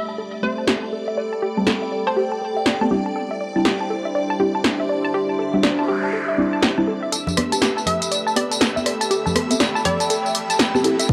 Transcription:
Already playing: analog synth pad A3 G4 B5, ambient pad A4 E5, string machine D5 D6, synth pluck E5
0.09 synth arpeggio sound A5
0.18 synth arpeggio sound A4
0.33 synth arpeggio sound E5
0.42 synth stab G3 A3 C4 G4, synth pluck C5, synth arpeggio sound D5
0.56 ambient pad G5, synth arpeggio sound A5
0.67 synth arpeggio sound G4, snare
0.75 ambient pad B5
0.83 synth arpeggio sound A5
0.93 synth arpeggio sound A4
1.08 synth arpeggio sound E5
1.17 analog synth pad A4, synth arpeggio sound D5
1.33 synth arpeggio sound A5
1.42 synth arpeggio sound G4
1.57 synth stab G3 A3 C4 A4, synth arpeggio sound A5
1.67 synth arpeggio sound A4, snare
1.82 synth arpeggio sound E5
1.92 synth arpeggio sound D5
2.07 synth pluck C5, synth arpeggio sound A5
2.17 synth arpeggio sound G4
2.32 synth arpeggio sound A5
2.41 synth arpeggio sound A4
2.57 synth arpeggio sound E5
2.66 synth arpeggio sound D5, snare
2.81 synth stab A3 B3 C4 G4, synth arpeggio sound A5
2.90 synth stab G3 C4 D4 E4, synth arpeggio sound G4
3.06 synth arpeggio sound A5
3.16 analog synth pad G3 D4 E4 C5, ambient pad D4, synth arpeggio sound A4
3.31 synth arpeggio sound E5
3.41 synth arpeggio sound D5
3.55 synth stab G3 C4 D4 E4, synth arpeggio sound A5
3.65 synth arpeggio sound G4, ambient pad G4, snare
3.81 synth arpeggio sound A5
3.85 ambient pad C6
3.90 synth arpeggio sound A4
4.05 synth arpeggio sound E5
4.15 synth arpeggio sound D5
4.30 synth arpeggio sound A5
4.39 synth stab G3 C4 D4 E4, synth arpeggio sound G4
4.55 synth arpeggio sound A5
4.59 ambient pad E5
4.64 synth arpeggio sound A4, snare
4.80 synth arpeggio sound E5
4.89 synth arpeggio sound D5
5.04 synth arpeggio sound A5
5.14 synth arpeggio sound G4, noise sweep
5.29 synth arpeggio sound A5
5.39 synth arpeggio sound A4
5.53 synth stab G3 C4 D4 F#4, synth arpeggio sound E5
5.63 synth arpeggio sound D5, snare
5.79 synth arpeggio sound A5
5.88 synth arpeggio sound G4
6.04 synth arpeggio sound A5
6.13 synth arpeggio sound A4
6.28 synth arpeggio sound E5
6.38 synth stab G3 C4 D4 E4, synth arpeggio sound D5
6.53 synth arpeggio sound A5
6.63 synth arpeggio sound G4, snare
6.78 synth stab G3 C4 D4 E4, synth arpeggio sound A5
6.88 synth arpeggio sound A4
7.03 synth arpeggio sound E5
7.12 analog synth pad A3 G4 B4, synth arpeggio sound A4, string machine E5 E6, closed hi-hat, tambourine, riser
7.26 ambient pad A4, synth arpeggio sound E5, tambourine, low conga
7.37 synth arpeggio sound D5, cross-stick, open hi-hat, high conga
7.52 synth stab B3 C4 G4, synth arpeggio sound A5, closed hi-hat, tambourine
7.62 synth arpeggio sound G4, snare, closed hi-hat, tambourine
7.77 synth arpeggio sound A5, tambourine
7.86 synth arpeggio sound A4, synth pluck E5, open hi-hat, low conga
8.02 synth arpeggio sound E5, closed hi-hat, tambourine
8.12 synth arpeggio sound D5, closed hi-hat, tambourine
8.27 synth arpeggio sound A5, tambourine
8.36 synth stab B3 C4 G4, synth arpeggio sound G4, synth pluck D5, ambient pad B5, open hi-hat
8.51 ambient pad G5, synth arpeggio sound A5, closed hi-hat, tambourine
8.61 synth arpeggio sound A4, snare, closed hi-hat, tambourine
8.76 synth arpeggio sound E5, tambourine, high conga
8.86 synth arpeggio sound D5, cross-stick, open hi-hat
9.01 synth arpeggio sound A5, closed hi-hat, tambourine
9.11 synth arpeggio sound G4, analog synth pad B5, closed hi-hat, tambourine
9.26 synth arpeggio sound A5, tambourine, low conga
9.35 synth arpeggio sound A4, cross-stick, open hi-hat, high conga
9.50 synth stab B3 C4 A4, synth arpeggio sound E5, closed hi-hat, tambourine
9.60 synth arpeggio sound D5, snare, closed hi-hat, tambourine
9.75 synth arpeggio sound A5, tambourine
9.85 synth arpeggio sound G4, synth pluck D5, open hi-hat, low conga
10.00 synth arpeggio sound A5, closed hi-hat, tambourine
10.10 synth arpeggio sound A4, closed hi-hat, tambourine
10.25 synth arpeggio sound E5, tambourine
10.35 synth arpeggio sound D5, open hi-hat
10.50 synth arpeggio sound A5, closed hi-hat, tambourine
10.59 synth arpeggio sound G4, snare, closed hi-hat, tambourine
10.74 synth stab B3 C4 G4, synth arpeggio sound A5, tambourine, high conga
10.84 synth stab C4 E4 G4, synth arpeggio sound A4, open hi-hat
10.99 synth arpeggio sound E5, closed hi-hat, tambourine
11.09 ambient pad D4, synth arpeggio sound D5, closed hi-hat

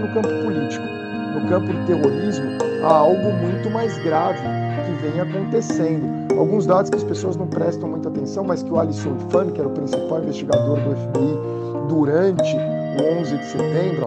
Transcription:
Already playing: felt piano G#2 A#3, ambient pad A#2 G#3 D#4, kalimba C5
0.24 felt piano D#4, kalimba A#4
0.55 felt piano A#3
0.84 felt piano G#3
1.13 felt piano A#3
1.43 felt piano G#2, ambient pad C3 F4
1.74 felt piano C4
2.03 felt piano F4, kalimba G#4
2.32 felt piano C4
2.60 felt piano G#3, kalimba A#4
2.90 felt piano C4, kalimba D#5
3.21 ambient pad A#2 D#3 A#3 G4, felt piano A#2
3.53 felt piano A#4
3.84 felt piano G4
4.14 felt piano A#4 G5
4.45 felt piano A#2 F5
4.77 felt piano D4 D5
5.09 felt piano D#3
5.42 felt piano A#3
5.70 felt piano D#3, kalimba D#4
6.03 felt piano A#3
6.30 felt piano D#3, kalimba G4
6.65 felt piano A#3
6.93 felt piano G#2, kalimba G#4
7.26 felt piano D#3
7.52 felt piano G#3, kalimba D#4
7.85 felt piano C4
8.15 felt piano G#3
8.44 felt piano C4
8.75 felt piano G#2
9.04 felt piano F3
9.33 felt piano G#3, kalimba G#4
9.63 felt piano C4
9.92 felt piano F4, kalimba C5
10.23 felt piano G#3
10.53 felt piano A#2, kalimba D5
10.83 felt piano F3
11.13 felt piano D4, kalimba A#4
11.43 felt piano F4
11.74 felt piano D4
12.05 felt piano F4
12.36 felt piano D#3, ambient pad D#3 A#3 G4, kalimba D#5
12.67 felt piano A#3
12.97 felt piano G4, kalimba C5
13.26 felt piano A#3
13.56 felt piano D#3, kalimba A#4
13.86 felt piano G4

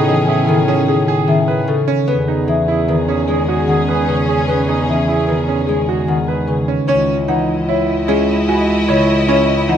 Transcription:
Already playing: bass clarinet A2, harp C#3 D#3 B3, string section C#4 G#4, grand piano D#4
0.08 harp E3, clarinet G#4, marimba D#5
0.27 grand piano E4, clarinet G#4
0.47 harp D#3, clarinet G#4, marimba A4
0.67 grand piano C#4, clarinet G#4
0.88 clarinet G#4, marimba G#4
1.08 clarinet G#4, grand piano G#4
1.28 harp D#3, clarinet G#4, marimba E5
1.48 clarinet G#4, grand piano B4
1.68 harp C#3, clarinet G#4, marimba A4
1.88 grand piano C#4
2.07 bass clarinet E2, harp B3, string section C#4 G#4, clarinet G#4, marimba B4
2.27 grand piano D#4, clarinet G#4
2.48 harp E3, clarinet G#4, marimba E5
2.68 grand piano E4, clarinet G#4
2.88 harp D#3, clarinet G#4, marimba B4
3.08 grand piano C#4, clarinet G#4
3.28 harp G#3, marimba G#4, clarinet G#4
3.48 grand piano F#4, clarinet G#4
3.68 harp D#3, clarinet G#4, marimba F#5
3.88 clarinet G#4, grand piano B4
4.07 harp C#3, clarinet G#4, marimba B4
4.28 grand piano C#4, clarinet G#4
4.48 harp B3, clarinet G#4, marimba B4
4.67 grand piano D#4, clarinet G#4
4.88 harp E3, clarinet G#4, marimba E5
5.08 grand piano E4, clarinet G#4
5.27 harp D#3, clarinet G#4, marimba B4
5.47 grand piano C#4, clarinet G#4
5.67 harp G#3, marimba G#4, clarinet G#4
5.87 grand piano F#4, clarinet G#4
6.08 harp D#3, clarinet G#4, marimba F#5
6.28 clarinet G#4, grand piano B4
6.48 harp C#3, clarinet G#4, marimba B4
6.68 grand piano C#4
6.88 bass clarinet C#2, harp C#4, grand piano C#4, string section E4 D#5, clarinet E4, marimba C#5
7.28 harp E3, grand piano D#4, marimba F#5
7.69 grand piano E4, marimba C#5
8.08 harp G#3, grand piano C#4, marimba G#4
8.48 grand piano F#4, marimba G#5
8.89 harp C#3, grand piano C#5, marimba C#5
9.28 harp C#4, grand piano C#4, marimba C#5
9.68 harp E3, grand piano D#4, marimba F#5

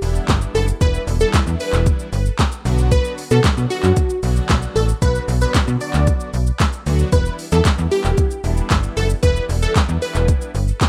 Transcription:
0.02 fm bass E1, analog polysynth E3 G3 B3 D4 E4, open hi-hat, shaker
0.15 shaker
0.29 fm bass G1, kick, snare, clap, closed hi-hat, shaker
0.41 shaker
0.55 fm bass F#1, digital synth lead A4, open hi-hat, shaker
0.68 shaker
0.81 fm bass E1, analog polysynth E3 G3 B3 D4 E4, digital synth lead B4, kick, closed hi-hat, shaker
0.94 shaker
1.07 fm bass E1, open hi-hat, shaker
1.20 analog polysynth E3 G3 B3 D4 E4, digital synth lead A4, shaker
1.33 fm bass E2, kick, snare, clap, closed hi-hat, shaker
1.47 fm bass E2, shaker
1.60 digital synth lead B4, open hi-hat, shaker
1.73 fm bass E1, clap, shaker
1.86 kick, closed hi-hat, shaker
1.99 shaker
2.13 fm bass G1, open hi-hat, shaker
2.26 shaker
2.39 kick, snare, clap, closed hi-hat, shaker
2.52 shaker
2.65 fm bass B1, analog polysynth D3 F#3 B3 D4 F#4, open hi-hat, shaker
2.78 shaker
2.91 digital synth lead B4, kick, closed hi-hat, shaker
3.05 shaker
3.18 open hi-hat, shaker
3.31 fm bass B2, analog polysynth D3 F#3 B3 D4 F#4, digital synth lead A4, shaker
3.44 fm bass B2, kick, snare, clap, closed hi-hat, shaker
3.57 fm bass B2, shaker
3.70 digital synth lead F#4, open hi-hat, shaker
3.83 fm bass F#2, clap, shaker
3.96 kick, closed hi-hat, shaker
4.10 shaker
4.23 fm bass B1, analog polysynth D3 F#3 B3 D4 F#4, open hi-hat, shaker
4.36 shaker
4.49 fm bass B1, kick, snare, clap, closed hi-hat, shaker
4.62 shaker
4.76 fm bass A1, digital synth lead A4, open hi-hat, shaker
4.89 shaker
5.02 fm bass B1, analog polysynth D3 F#3 B3 D4 F#4, digital synth lead B4, kick, closed hi-hat, shaker
5.15 shaker
5.28 fm bass B1, open hi-hat, shaker
5.41 analog polysynth D3 F#3 B3 D4 F#4, digital synth lead B4, shaker
5.54 fm bass B2, kick, snare, clap, closed hi-hat, shaker
5.68 fm bass B2, shaker
5.81 digital synth lead D5, open hi-hat, shaker
5.94 fm bass D2, clap, shaker
6.07 kick, closed hi-hat, shaker
6.20 shaker
6.34 fm bass B1, open hi-hat, shaker
6.47 shaker
6.60 kick, snare, clap, closed hi-hat, shaker
6.73 shaker
6.86 fm bass D2, analog polysynth D3 F#3 B3 D4 F#4, open hi-hat, shaker
6.99 shaker
7.12 fm bass E1, analog polysynth B3 D4 E4, digital synth lead B4, kick, closed hi-hat, shaker
7.26 shaker
7.39 open hi-hat, shaker
7.52 fm bass E2, analog polysynth E3 G3 B3 D4 E4, digital synth lead A4, shaker
7.65 fm bass E2, kick, snare, clap, closed hi-hat, shaker
7.78 fm bass E2, shaker
7.91 digital synth lead G4, open hi-hat, shaker
8.04 fm bass E1, clap, shaker
8.18 kick, closed hi-hat, shaker
8.31 shaker
8.44 fm bass E1, analog polysynth E3 G3 B3 D4 E4, open hi-hat, shaker
8.57 shaker
8.70 fm bass G1, kick, snare, clap, closed hi-hat, shaker
8.83 shaker
8.97 fm bass F#1, digital synth lead A4, open hi-hat, shaker
9.10 shaker
9.23 fm bass E1, analog polysynth E3 G3 B3 D4 E4, digital synth lead B4, kick, closed hi-hat, shaker
9.36 shaker
9.49 fm bass E1, open hi-hat, shaker
9.62 analog polysynth E3 G3 B3 D4 E4, digital synth lead A4, shaker
9.75 fm bass E2, kick, snare, clap, closed hi-hat, shaker
9.89 fm bass E2, shaker
10.02 digital synth lead B4, open hi-hat, shaker
10.15 fm bass E1, clap, shaker
10.28 kick, closed hi-hat, shaker
10.41 shaker
10.55 fm bass G1, open hi-hat, shaker
10.68 shaker
10.81 kick, snare, clap, closed hi-hat, shaker

